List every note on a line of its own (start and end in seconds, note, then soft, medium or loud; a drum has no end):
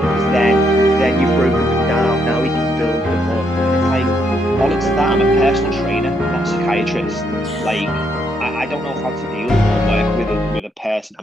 0.01 3.01 D#2 medium
0.01 0.27 D#2 medium
0.01 1.10 D#3 medium
0.01 1.12 G3 loud
0.01 1.34 A#3 medium
0.01 0.29 A#3 medium
0.01 1.34 D#4 medium
0.01 1.14 G4 loud
0.01 1.17 G4 medium
0.01 0.29 D#5 medium
0.01 1.49 D#5 medium
0.01 1.49 G5 medium
0.01 1.13 G5 medium
0.28 0.49 A#3 medium
0.28 0.50 A#4 medium
0.28 0.50 D#5 medium
0.53 0.75 A#3 medium
0.53 0.75 A#4 medium
0.53 0.75 D#5 medium
0.77 0.99 A#3 medium
0.77 0.99 A#4 medium
0.77 1.00 D#5 medium
1.02 1.25 A#3 medium
1.02 1.25 A#4 medium
1.02 1.25 D#5 medium
1.14 1.52 F3 medium
1.14 1.51 F4 medium
1.14 1.52 F4 medium
1.14 1.54 F5 medium
1.28 1.50 A#3 medium
1.28 1.51 A#4 medium
1.28 1.51 D#5 medium
1.51 1.77 A#2 medium
1.51 2.66 G3 medium
1.51 3.01 A#3 medium
1.51 1.79 A#3 medium
1.51 3.01 D#4 medium
1.51 2.66 G4 medium
1.51 2.65 G4 medium
1.51 1.80 D#5 medium
1.51 3.02 D#5 medium
1.51 3.02 G5 medium
1.51 2.67 G5 medium
1.51 3.03 G5 medium
1.78 2.01 A#3 medium
1.78 2.01 A#4 medium
1.78 2.01 D#5 medium
2.03 2.26 A#3 medium
2.03 2.26 A#4 medium
2.03 2.26 D#5 medium
2.28 2.51 A#3 medium
2.28 2.51 A#4 medium
2.28 2.51 D#5 medium
2.55 2.77 A#3 medium
2.55 2.77 A#4 medium
2.55 2.78 D#5 medium
2.80 3.03 A#3 medium
2.80 3.03 A#4 medium
2.80 3.03 D#5 medium
3.04 3.29 F2 medium
3.04 4.55 F2 medium
3.04 4.56 G#3 medium
3.04 3.33 G#3 medium
3.04 4.54 C4 medium
3.04 3.33 C5 medium
3.04 4.59 C5 medium
3.04 4.55 F5 medium
3.04 4.54 G#5 medium
3.31 3.53 G#3 medium
3.31 3.53 F4 medium
3.31 3.54 C5 medium
3.43 4.15 C3 medium
3.43 4.15 C4 medium
3.43 4.21 C4 medium
3.43 4.22 C5 medium
3.57 3.79 G#3 medium
3.57 3.79 F4 medium
3.57 3.79 C5 medium
3.82 4.04 G#3 soft
3.82 4.04 F4 medium
3.82 4.04 C5 medium
4.06 4.29 G#3 medium
4.06 4.29 F4 medium
4.06 4.29 C5 medium
4.20 4.58 G#3 medium
4.20 4.57 G#4 medium
4.20 4.58 G#4 medium
4.20 4.60 G#5 medium
4.31 4.55 G#3 medium
4.31 4.55 F4 medium
4.31 4.55 C5 medium
4.56 4.82 A#1 medium
4.56 6.20 A#1 medium
4.56 5.78 G3 medium
4.56 6.16 G#3 medium
4.56 4.87 G#3 medium
4.56 6.19 C#4 medium
4.56 5.75 G4 medium
4.56 5.78 G4 loud
4.56 4.86 C#5 medium
4.56 6.20 C#5 medium
4.56 6.17 F5 medium
4.56 5.80 G5 medium
4.56 6.16 G#5 medium
4.84 5.08 G#3 medium
4.84 5.08 F4 medium
4.84 5.08 C#5 medium
5.11 5.34 G#3 medium
5.11 5.35 F4 soft
5.11 5.35 C#5 medium
5.38 5.62 G#3 soft
5.38 5.62 F4 medium
5.38 5.62 C#5 medium
5.65 5.89 G#3 soft
5.65 5.90 F4 soft
5.65 5.90 C#5 medium
5.78 6.19 F3 medium
5.78 6.18 F4 medium
5.78 6.20 F5 medium
5.93 6.17 G#3 soft
5.93 6.17 F4 soft
5.93 6.17 C#5 medium
6.19 9.24 D#2 medium
6.19 6.47 D#2 medium
6.19 7.02 F3 medium
6.19 6.50 G#3 medium
6.19 7.01 G#3 medium
6.19 7.02 A#3 medium
6.19 7.05 F4 medium
6.19 7.01 F4 medium
6.19 7.01 A#4 medium
6.19 6.51 A#4 medium
6.19 7.01 D#5 medium
6.19 7.05 F5 medium
6.19 7.02 G#5 medium
6.47 6.72 G#3 soft
6.47 6.72 D#4 soft
6.47 6.72 A#4 medium
6.74 7.00 G#3 soft
6.74 7.00 D#4 soft
6.74 7.00 A#4 medium
7.03 9.09 D#3 medium
7.03 7.29 G#3 soft
7.03 7.85 G#3 medium
7.03 7.85 A#3 medium
7.03 9.09 D#4 medium
7.03 7.29 D#4 soft
7.03 7.85 A#4 medium
7.03 7.29 A#4 medium
7.03 9.09 D#5 medium
7.03 7.85 D#5 medium
7.03 7.83 D#5 medium
7.32 7.57 G#3 soft
7.32 7.57 D#4 soft
7.32 7.57 A#4 medium
7.60 7.84 G#3 soft
7.60 7.84 D#4 soft
7.60 7.85 A#4 soft
7.86 8.14 D#2 medium
7.86 8.17 G3 medium
7.86 9.15 G3 medium
7.86 9.12 A#3 medium
7.86 8.16 A#4 medium
7.86 9.25 A#4 medium
7.86 9.25 D#5 medium
7.86 8.28 C6 medium
8.15 8.39 G3 soft
8.15 8.39 D#4 soft
8.15 8.39 A#4 soft
8.28 9.49 A#5 medium
8.42 8.66 G3 soft
8.42 8.66 D#4 soft
8.42 8.66 A#4 soft
8.69 8.93 G3 soft
8.69 8.93 D#4 soft
8.69 8.94 A#4 medium
8.96 9.20 G3 soft
8.96 9.20 D#4 soft
8.96 9.21 A#4 soft
9.24 9.47 G3 soft
9.24 9.47 D#4 soft
9.24 9.47 A#4 soft
9.49 10.11 G#1 medium
9.49 10.60 G#2 loud
9.49 10.60 G#2 medium
9.49 10.23 F3 medium
9.49 10.24 F4 medium
9.49 10.23 G#4 medium
9.49 10.23 C#5 medium
9.49 10.23 F5 medium
9.49 concert bass drum medium
9.49 crash medium
9.69 10.00 D#4 medium
9.89 10.20 G#4 medium
10.07 10.38 C5 medium
10.27 10.60 D#3 medium
10.27 10.60 G#3 medium
10.27 10.60 C4 medium
10.27 10.45 D#4 medium
10.27 10.59 G#4 medium
10.27 10.60 G#4 medium
10.27 10.60 C5 medium
10.27 10.60 D#5 medium
10.47 10.60 D#4 medium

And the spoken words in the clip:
Because then, then you've broken them down. Now we can build them up, and it's like, bollocks to that. I'm a personal trainer. I'm not a psychiatrist. Like I, I don't know how to deal or work with a, with a person, a